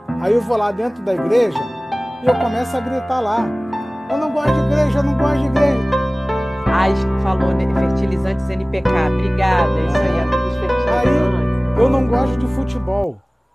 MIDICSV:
0, 0, Header, 1, 3, 480
1, 0, Start_track
1, 0, Key_signature, 0, "major"
1, 0, Tempo, 729927
1, 48, Time_signature, 6, 3, 24, 8
1, 8575, End_track
2, 0, Start_track
2, 0, Title_t, "Grand piano"
2, 0, Program_c, 0, 0
2, 0, Control_c, 0, 64, 127
2, 54, Note_on_c, 0, 40, 51
2, 57, Control_c, 0, 64, 0
2, 191, Control_c, 0, 64, 127
2, 771, Note_on_c, 0, 60, 41
2, 771, Note_on_c, 0, 64, 36
2, 774, Note_on_c, 0, 67, 41
2, 1022, Note_on_c, 0, 81, 78
2, 1261, Note_on_c, 0, 79, 68
2, 1264, Note_off_c, 0, 81, 0
2, 1470, Note_off_c, 0, 40, 0
2, 1471, Note_off_c, 0, 60, 0
2, 1472, Note_off_c, 0, 64, 0
2, 1473, Note_off_c, 0, 67, 0
2, 1481, Note_off_c, 0, 79, 0
2, 1492, Note_on_c, 0, 41, 55
2, 1500, Control_c, 0, 64, 0
2, 1502, Note_on_c, 0, 77, 63
2, 1506, Note_on_c, 0, 69, 46
2, 1541, Note_off_c, 0, 77, 0
2, 1544, Note_on_c, 0, 79, 54
2, 1580, Note_off_c, 0, 69, 0
2, 1581, Note_on_c, 0, 77, 63
2, 1588, Note_off_c, 0, 79, 0
2, 1589, Note_on_c, 0, 69, 44
2, 1609, Control_c, 0, 64, 127
2, 2212, Note_on_c, 0, 57, 40
2, 2212, Note_on_c, 0, 62, 35
2, 2216, Note_on_c, 0, 65, 45
2, 2430, Note_off_c, 0, 77, 0
2, 2434, Note_off_c, 0, 69, 0
2, 2451, Note_on_c, 0, 81, 57
2, 2678, Note_off_c, 0, 81, 0
2, 2694, Note_on_c, 0, 76, 56
2, 2913, Note_off_c, 0, 41, 0
2, 2915, Note_off_c, 0, 57, 0
2, 2916, Note_off_c, 0, 62, 0
2, 2917, Note_off_c, 0, 65, 0
2, 2920, Note_off_c, 0, 76, 0
2, 2922, Note_on_c, 0, 48, 59
2, 2943, Note_on_c, 0, 72, 84
2, 2947, Control_c, 0, 64, 0
2, 2948, Note_on_c, 0, 64, 59
2, 3079, Control_c, 0, 64, 127
2, 3403, Note_off_c, 0, 64, 0
2, 3411, Note_on_c, 0, 55, 48
2, 3411, Note_on_c, 0, 60, 42
2, 3413, Note_on_c, 0, 64, 51
2, 3645, Note_off_c, 0, 55, 0
2, 3645, Note_off_c, 0, 60, 0
2, 3651, Note_off_c, 0, 64, 0
2, 3654, Note_on_c, 0, 55, 45
2, 3655, Note_on_c, 0, 60, 44
2, 3656, Note_on_c, 0, 74, 94
2, 3661, Note_on_c, 0, 64, 50
2, 3684, Note_off_c, 0, 72, 0
2, 3893, Note_on_c, 0, 72, 90
2, 3906, Note_off_c, 0, 74, 0
2, 4123, Note_off_c, 0, 55, 0
2, 4124, Note_off_c, 0, 60, 0
2, 4127, Note_off_c, 0, 64, 0
2, 4135, Note_on_c, 0, 69, 76
2, 4145, Note_off_c, 0, 72, 0
2, 4346, Note_off_c, 0, 48, 0
2, 4379, Note_on_c, 0, 48, 66
2, 4385, Note_off_c, 0, 69, 0
2, 4387, Note_on_c, 0, 67, 68
2, 4397, Note_on_c, 0, 64, 51
2, 4858, Note_off_c, 0, 64, 0
2, 4861, Note_on_c, 0, 55, 48
2, 4864, Note_on_c, 0, 60, 41
2, 4868, Note_on_c, 0, 64, 51
2, 4897, Note_off_c, 0, 67, 0
2, 5089, Note_off_c, 0, 55, 0
2, 5091, Note_off_c, 0, 60, 0
2, 5095, Note_off_c, 0, 64, 0
2, 5099, Note_on_c, 0, 55, 51
2, 5101, Note_on_c, 0, 60, 45
2, 5105, Note_on_c, 0, 64, 51
2, 5565, Note_off_c, 0, 55, 0
2, 5565, Note_off_c, 0, 60, 0
2, 5568, Note_off_c, 0, 64, 0
2, 5792, Note_off_c, 0, 48, 0
2, 5821, Note_on_c, 0, 47, 62
2, 5821, Note_on_c, 0, 71, 85
2, 5828, Control_c, 0, 64, 0
2, 5829, Note_on_c, 0, 62, 63
2, 5958, Control_c, 0, 64, 127
2, 6246, Note_off_c, 0, 71, 0
2, 6255, Note_on_c, 0, 71, 66
2, 6292, Note_off_c, 0, 62, 0
2, 6297, Note_on_c, 0, 55, 47
2, 6300, Note_off_c, 0, 71, 0
2, 6301, Note_on_c, 0, 62, 54
2, 6302, Note_on_c, 0, 72, 84
2, 6524, Note_off_c, 0, 55, 0
2, 6534, Note_on_c, 0, 55, 51
2, 6535, Note_off_c, 0, 62, 0
2, 6541, Note_on_c, 0, 74, 100
2, 6544, Note_on_c, 0, 62, 57
2, 6546, Note_off_c, 0, 72, 0
2, 6785, Note_off_c, 0, 74, 0
2, 6787, Note_on_c, 0, 72, 87
2, 6999, Note_off_c, 0, 55, 0
2, 7004, Note_off_c, 0, 72, 0
2, 7005, Note_off_c, 0, 62, 0
2, 7030, Note_on_c, 0, 71, 84
2, 7146, Note_off_c, 0, 71, 0
2, 7150, Note_on_c, 0, 74, 90
2, 7230, Note_off_c, 0, 47, 0
2, 7257, Note_on_c, 0, 47, 63
2, 7262, Note_off_c, 0, 74, 0
2, 7272, Note_on_c, 0, 74, 83
2, 7280, Note_on_c, 0, 71, 62
2, 7735, Note_on_c, 0, 55, 47
2, 7736, Note_on_c, 0, 59, 42
2, 7736, Note_on_c, 0, 62, 50
2, 7965, Note_off_c, 0, 55, 0
2, 7966, Note_off_c, 0, 59, 0
2, 7969, Note_off_c, 0, 62, 0
2, 7975, Note_on_c, 0, 55, 45
2, 7976, Note_on_c, 0, 59, 41
2, 7979, Note_on_c, 0, 62, 53
2, 8436, Note_off_c, 0, 74, 0
2, 8439, Note_off_c, 0, 55, 0
2, 8440, Note_off_c, 0, 59, 0
2, 8440, Note_off_c, 0, 71, 0
2, 8441, Note_off_c, 0, 62, 0
2, 8575, Note_off_c, 0, 47, 0
2, 8575, End_track
3, 0, Start_track
3, 0, Title_t, "Fingered electric bass"
3, 0, Program_c, 1, 33
3, 2941, Note_on_c, 1, 36, 70
3, 4355, Note_off_c, 1, 36, 0
3, 4380, Note_on_c, 1, 36, 79
3, 5792, Note_off_c, 1, 36, 0
3, 5820, Note_on_c, 1, 35, 78
3, 7229, Note_off_c, 1, 35, 0
3, 7265, Note_on_c, 1, 35, 82
3, 8575, Note_off_c, 1, 35, 0
3, 8575, End_track
0, 0, End_of_file